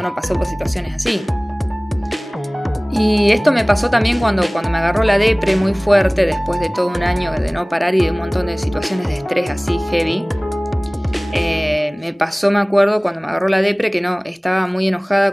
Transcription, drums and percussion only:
0.23 cross-stick, closed hi-hat
0.35 kick
0.45 closed hi-hat
0.65 kick
0.76 closed hi-hat
1.07 snare, clap, closed hi-hat
1.28 kick, closed hi-hat
1.61 kick, closed hi-hat
1.91 kick, closed hi-hat
2.12 snare, clap, closed hi-hat
2.44 closed hi-hat
2.65 kick
2.75 closed hi-hat
2.96 closed hi-hat
3.17 closed hi-hat
3.29 closed hi-hat
3.59 closed hi-hat
3.70 kick
3.80 closed hi-hat
4.01 kick
4.12 snare, closed hi-hat
4.43 snare, clap, closed hi-hat
4.64 kick, closed hi-hat
4.96 kick, closed hi-hat
5.27 kick, closed hi-hat
5.48 snare, clap, closed hi-hat
5.80 closed hi-hat
6.01 kick
6.11 closed hi-hat
6.32 closed hi-hat
6.53 closed hi-hat
6.64 closed hi-hat
6.95 cross-stick, closed hi-hat
7.06 kick
7.16 closed hi-hat
7.37 kick
7.48 closed hi-hat
8.00 kick, closed hi-hat
8.32 kick, closed hi-hat
8.63 kick, closed hi-hat
8.84 snare, clap, closed hi-hat
9.05 kick
9.16 closed hi-hat
9.46 closed hi-hat
9.58 closed hi-hat
9.68 kick, closed hi-hat
10.00 closed hi-hat
10.30 kick, cross-stick, closed hi-hat
10.52 closed hi-hat
10.73 kick
10.83 closed hi-hat
10.94 closed hi-hat
11.05 kick
11.14 snare, clap, open hi-hat
11.35 kick, snare, open hi-hat

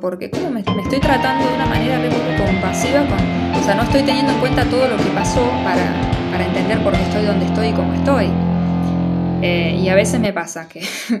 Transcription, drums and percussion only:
0.33 snare
0.67 mid tom
0.85 floor tom
1.03 kick, crash
1.39 snare, crash
1.66 kick
1.74 kick, crash
2.10 snare, crash
2.38 kick
2.47 kick, crash
2.82 snare, crash
3.10 kick
3.19 kick, crash
3.54 snare, crash
3.81 kick
3.90 kick, crash
4.26 snare, crash
4.53 kick
4.62 kick, crash
4.98 snare, crash
5.26 kick
5.35 kick, crash
5.74 snare, crash
6.03 kick
6.13 kick, crash
6.55 snare
6.73 floor tom
6.94 kick, crash

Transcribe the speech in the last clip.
Porque ¿cómo me, estoy tratando de una manera re poco compasiva con... O sea, no estoy teniendo en cuenta todo lo que pasó para, para entender por qué estoy donde estoy y cómo estoy. Eh, y a veces me pasa que